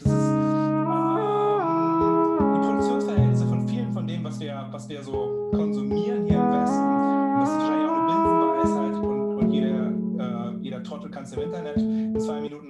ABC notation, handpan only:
X:1
M:4/4
L:1/8
Q:"Swing 16ths" 1/4=77
K:C#m
V:1 name="Handpan"
G,2 z3 G G, G | G,2 z3 G G, G | G,2 z3 G G, G | A,2 z3 A A, A |]
V:2 name="Handpan" clef=bass
C,8 | B,,8 | E,8 | F,8 |]